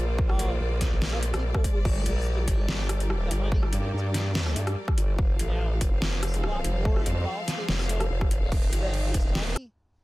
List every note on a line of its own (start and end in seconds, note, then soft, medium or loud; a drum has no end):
0.00 0.38 A#1 loud
0.00 1.82 A#3 medium
0.00 1.82 F4 medium
0.00 1.82 C5 medium
0.00 5.15 D5 medium
0.18 kick loud
0.29 cross-stick medium
0.39 0.59 A#1 loud
0.39 closed hi-hat medium
0.60 0.90 A#1 loud
0.81 kick medium
0.81 snare soft
0.81 closed hi-hat medium
0.92 1.32 A#1 loud
1.02 snare loud
1.13 cross-stick medium
1.23 closed hi-hat medium
1.34 1.53 A#1 loud
1.34 cross-stick medium
1.34 closed hi-hat soft
1.54 kick loud
1.54 cross-stick medium
1.64 kick medium
1.64 closed hi-hat medium
1.85 2.04 G1 loud
1.85 5.15 G3 medium
1.85 5.15 G4 medium
1.85 5.15 A#4 medium
1.85 kick loud
1.85 crash medium
2.06 2.46 A#1 loud
2.06 closed hi-hat medium
2.48 2.67 G1 loud
2.48 kick medium
2.48 closed hi-hat medium
2.68 3.29 G1 loud
2.68 snare loud
2.89 cross-stick medium
2.89 closed hi-hat medium
3.00 closed hi-hat soft
3.10 cross-stick medium
3.31 3.71 G1 loud
3.31 closed hi-hat medium
3.52 kick loud
3.63 cross-stick medium
3.73 3.92 G2 loud
3.73 closed hi-hat medium
3.93 4.54 G2 loud
4.14 snare soft
4.14 closed hi-hat medium
4.35 snare loud
4.46 cross-stick medium
4.56 4.75 G2 loud
4.56 closed hi-hat medium
4.67 cross-stick medium
4.67 closed hi-hat soft
4.88 kick loud
4.88 cross-stick medium
4.98 5.17 G1 loud
4.98 closed hi-hat medium
5.19 5.38 F1 loud
5.19 8.49 F3 medium
5.19 8.49 C4 medium
5.19 8.49 A4 medium
5.19 9.57 F5 medium
5.19 kick loud
5.39 5.79 A1 loud
5.39 closed hi-hat medium
5.81 6.00 F1 medium
5.81 kick medium
5.81 closed hi-hat medium
6.02 6.63 F1 loud
6.02 snare loud
6.23 cross-stick medium
6.23 closed hi-hat medium
6.34 closed hi-hat soft
6.44 cross-stick medium
6.64 7.05 F1 medium
6.64 closed hi-hat medium
6.85 kick loud
6.96 cross-stick medium
7.06 7.25 F2 loud
7.06 closed hi-hat medium
7.48 snare soft
7.48 closed hi-hat medium
7.68 8.09 F1 loud
7.68 snare loud
7.80 cross-stick medium
7.89 closed hi-hat medium
8.00 cross-stick medium
8.00 closed hi-hat soft
8.10 8.50 F1 loud
8.21 kick loud
8.21 cross-stick medium
8.31 closed hi-hat medium
8.52 8.71 D#1 loud
8.52 9.57 D#3 medium
8.52 9.57 D#4 medium
8.52 9.57 G4 medium
8.52 kick loud
8.52 crash medium
8.73 9.13 G1 loud
8.73 closed hi-hat medium
8.94 crash soft
9.14 9.34 D#1 medium
9.14 kick medium
9.14 closed hi-hat medium
9.35 9.57 D#1 loud
9.35 snare loud
9.35 crash medium